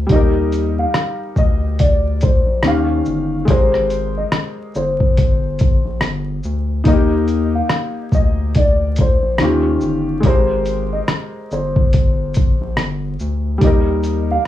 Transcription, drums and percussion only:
0.09 kick, closed hi-hat
0.52 closed hi-hat, shaker
0.94 cross-stick, closed hi-hat
1.36 kick, shaker
1.79 kick, closed hi-hat
2.21 kick, closed hi-hat, shaker
2.62 cross-stick, closed hi-hat
3.05 shaker
3.48 kick, closed hi-hat
3.74 cross-stick
3.90 closed hi-hat, shaker
4.32 cross-stick, closed hi-hat
4.75 shaker
5.00 kick
5.17 kick, closed hi-hat
5.59 kick, closed hi-hat, shaker
6.01 cross-stick, closed hi-hat
6.43 shaker
6.85 kick, closed hi-hat
7.28 closed hi-hat, shaker
7.69 cross-stick, closed hi-hat
8.12 kick, shaker
8.55 kick, closed hi-hat
8.96 kick, closed hi-hat, shaker
9.38 cross-stick, closed hi-hat
9.81 shaker
10.23 kick, closed hi-hat
10.66 closed hi-hat, shaker
11.08 cross-stick, closed hi-hat
11.51 shaker
11.76 kick
11.93 kick, closed hi-hat
12.34 kick, closed hi-hat, shaker
12.77 cross-stick, closed hi-hat
13.20 shaker
13.61 kick, closed hi-hat
14.04 closed hi-hat, shaker

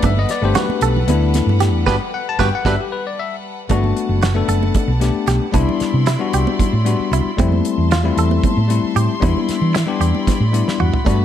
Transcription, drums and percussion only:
0.02 kick, closed hi-hat, muted conga, low conga
0.17 high conga
0.29 snare, closed hi-hat
0.55 snare, closed hi-hat, low conga
0.70 muted conga, low conga
0.81 closed hi-hat
0.96 low conga
1.08 closed hi-hat, high conga
1.34 snare, closed hi-hat, muted conga, low conga
1.49 low conga
1.60 snare, closed hi-hat, low conga
1.87 kick, snare, muted conga
2.39 kick, snare, muted conga
2.65 kick, snare, muted conga
3.69 kick, closed hi-hat, muted conga
3.84 high conga, low conga
3.97 closed hi-hat
4.22 snare, closed hi-hat
4.49 closed hi-hat
4.63 muted conga
4.74 kick, closed hi-hat, high conga, low conga
4.89 low conga
5.01 snare, closed hi-hat
5.27 snare, closed hi-hat
5.42 low conga
5.54 kick, closed hi-hat, muted conga
5.69 high conga, low conga
5.80 snare, closed hi-hat
6.06 snare, closed hi-hat
6.33 closed hi-hat
6.47 muted conga
6.59 kick, closed hi-hat, high conga, low conga
6.86 closed hi-hat
7.00 low conga
7.13 closed hi-hat, low conga
7.26 low conga
7.38 kick, closed hi-hat, muted conga
7.52 high conga, low conga
7.65 closed hi-hat
7.91 snare, closed hi-hat
8.18 closed hi-hat
8.31 muted conga
8.43 kick, closed hi-hat, high conga, low conga
8.58 low conga
8.70 closed hi-hat
8.84 low conga
8.96 closed hi-hat, low conga
9.10 low conga
9.22 kick, closed hi-hat, muted conga
9.37 high conga, low conga
9.49 snare, closed hi-hat, low conga
9.75 snare, closed hi-hat, low conga
10.01 closed hi-hat
10.15 muted conga, low conga
10.27 kick, snare, closed hi-hat, high conga, low conga
10.54 closed hi-hat
10.68 snare
10.80 mid tom
10.94 floor tom
11.06 kick, closed hi-hat, muted conga
11.19 high conga

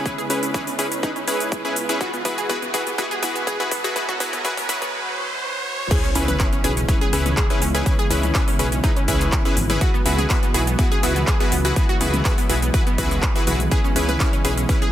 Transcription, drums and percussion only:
0.06 kick, closed hi-hat, cabasa
0.18 closed hi-hat, cabasa
0.30 open hi-hat, cabasa
0.43 closed hi-hat, cabasa
0.54 kick, closed hi-hat, cabasa
0.67 open hi-hat, cabasa
0.79 open hi-hat, cabasa
0.92 closed hi-hat, cabasa
1.03 kick, closed hi-hat, cabasa
1.16 closed hi-hat, cabasa
1.28 open hi-hat, cabasa
1.40 closed hi-hat, cabasa
1.52 kick, closed hi-hat, cabasa
1.65 closed hi-hat, cabasa
1.76 open hi-hat, cabasa
1.89 closed hi-hat, cabasa
2.01 kick, closed hi-hat, cabasa
2.14 closed hi-hat, cabasa
2.25 kick, open hi-hat, cabasa
2.38 closed hi-hat, cabasa
2.49 kick, closed hi-hat, cabasa
2.62 closed hi-hat, cabasa
2.74 kick, open hi-hat, cabasa
2.87 closed hi-hat, cabasa
2.98 kick, closed hi-hat, cabasa
3.11 closed hi-hat, cabasa
3.23 kick, open hi-hat, cabasa
3.36 closed hi-hat, cabasa
3.47 kick, closed hi-hat, cabasa
3.60 closed hi-hat, cabasa
3.71 kick, open hi-hat, cabasa
3.84 closed hi-hat, cabasa
3.96 kick, closed hi-hat, cabasa
4.09 kick, closed hi-hat, cabasa
4.20 kick, open hi-hat, cabasa
4.33 kick, closed hi-hat, cabasa
4.45 kick, closed hi-hat, cabasa
4.57 kick, open hi-hat, cabasa
4.69 kick, open hi-hat, cabasa
4.82 kick, closed hi-hat, cabasa
5.91 kick, closed hi-hat, crash, cabasa
6.04 cabasa
6.15 open hi-hat, high conga, cabasa
6.28 closed hi-hat, mid tom, high conga, cabasa
6.40 kick, clap, closed hi-hat, cabasa
6.53 closed hi-hat, cabasa
6.64 open hi-hat, cabasa
6.77 closed hi-hat, cabasa
6.89 kick, closed hi-hat, cabasa
7.01 closed hi-hat, high conga, cabasa
7.13 open hi-hat, cabasa
7.26 closed hi-hat, mid tom, high conga, cabasa
7.37 kick, clap, closed hi-hat, cabasa
7.50 closed hi-hat, cabasa
7.62 open hi-hat, cabasa
7.75 closed hi-hat, cabasa
7.86 kick, closed hi-hat, cabasa
7.99 closed hi-hat, cabasa
8.11 open hi-hat, high conga, cabasa
8.23 closed hi-hat, mid tom, high conga, cabasa
8.35 kick, clap, closed hi-hat, cabasa
8.48 open hi-hat, cabasa
8.59 open hi-hat, cabasa
8.72 closed hi-hat, cabasa
8.84 kick, closed hi-hat, cabasa
8.96 closed hi-hat, cabasa
9.08 kick, open hi-hat, cabasa
9.21 clap, closed hi-hat, cabasa
9.32 kick, clap, closed hi-hat, cabasa
9.45 closed hi-hat, cabasa
9.57 open hi-hat, mid tom, cabasa
9.70 closed hi-hat, mid tom, cabasa
9.81 kick, closed hi-hat, cabasa
9.95 cabasa
10.06 open hi-hat, high conga, cabasa
10.18 closed hi-hat, mid tom, high conga, cabasa
10.30 kick, clap, closed hi-hat, cabasa
10.43 closed hi-hat, cabasa
10.54 open hi-hat, cabasa
10.67 closed hi-hat, cabasa
10.79 kick, closed hi-hat, cabasa
10.92 closed hi-hat, high conga, cabasa
11.03 open hi-hat, cabasa
11.16 closed hi-hat, mid tom, high conga, cabasa
11.27 kick, clap, closed hi-hat, cabasa
11.40 closed hi-hat, cabasa
11.52 open hi-hat, cabasa
11.65 closed hi-hat, cabasa
11.76 kick, closed hi-hat, cabasa
11.89 closed hi-hat, cabasa
12.01 open hi-hat, high conga, cabasa
12.14 closed hi-hat, mid tom, high conga, cabasa
12.25 kick, clap, closed hi-hat, cabasa
12.38 open hi-hat, cabasa
12.50 open hi-hat, cabasa
12.62 closed hi-hat, cabasa
12.74 kick, closed hi-hat, cabasa
12.87 closed hi-hat, cabasa
12.98 kick, open hi-hat, cabasa
13.11 clap, closed hi-hat, cabasa
13.23 kick, clap, closed hi-hat, cabasa
13.36 closed hi-hat, cabasa
13.47 open hi-hat, mid tom, cabasa
13.60 closed hi-hat, mid tom, cabasa
13.71 kick, closed hi-hat, cabasa
13.85 cabasa
13.96 open hi-hat, high conga, cabasa
14.09 closed hi-hat, mid tom, high conga, cabasa
14.20 kick, clap, closed hi-hat, cabasa
14.33 closed hi-hat, cabasa
14.45 open hi-hat, cabasa
14.57 closed hi-hat, cabasa
14.69 kick, closed hi-hat, cabasa
14.82 closed hi-hat, high conga, cabasa

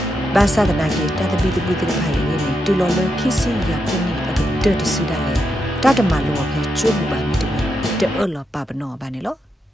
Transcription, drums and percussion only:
0.40 kick, closed hi-hat
0.65 kick
0.89 snare, closed hi-hat
1.38 kick, closed hi-hat
1.52 snare
1.88 snare, closed hi-hat
2.14 kick
2.38 closed hi-hat
2.88 snare, closed hi-hat
3.38 kick, closed hi-hat
3.62 kick
3.86 snare, closed hi-hat
4.36 kick, closed hi-hat
4.61 kick
4.85 snare, closed hi-hat
5.35 kick, closed hi-hat
5.85 snare, closed hi-hat
6.10 kick
6.35 closed hi-hat
6.84 snare, closed hi-hat
7.34 kick, closed hi-hat
7.59 kick
7.83 snare, closed hi-hat

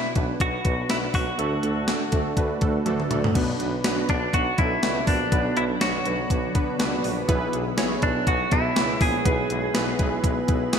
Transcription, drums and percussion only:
0.15 kick, closed hi-hat
0.40 kick, closed hi-hat
0.65 kick, closed hi-hat
0.89 snare, closed hi-hat
1.14 kick, open hi-hat
1.39 closed hi-hat
1.63 closed hi-hat
1.88 snare, closed hi-hat
2.12 kick, closed hi-hat
2.37 kick, closed hi-hat
2.61 kick, closed hi-hat
2.86 closed hi-hat, high tom
3.00 mid tom
3.11 closed hi-hat, mid tom
3.24 floor tom
3.35 kick, closed hi-hat, crash
3.60 closed hi-hat
3.84 snare, closed hi-hat
4.09 kick, closed hi-hat
4.33 kick, closed hi-hat
4.58 kick, closed hi-hat
4.83 snare, closed hi-hat
5.07 kick, open hi-hat
5.32 kick, closed hi-hat
5.57 closed hi-hat
5.81 snare, closed hi-hat
6.06 closed hi-hat
6.30 kick, closed hi-hat
6.55 kick, closed hi-hat
6.80 snare, closed hi-hat
7.04 open hi-hat
7.29 kick, closed hi-hat
7.53 closed hi-hat
7.78 snare, closed hi-hat
8.02 kick, closed hi-hat
8.27 kick, closed hi-hat
8.51 kick, closed hi-hat
8.76 snare, closed hi-hat
9.01 kick, open hi-hat
9.25 kick, closed hi-hat
9.50 closed hi-hat
9.75 snare, closed hi-hat
9.99 kick, closed hi-hat
10.24 kick, closed hi-hat
10.48 kick, closed hi-hat
10.73 snare, closed hi-hat

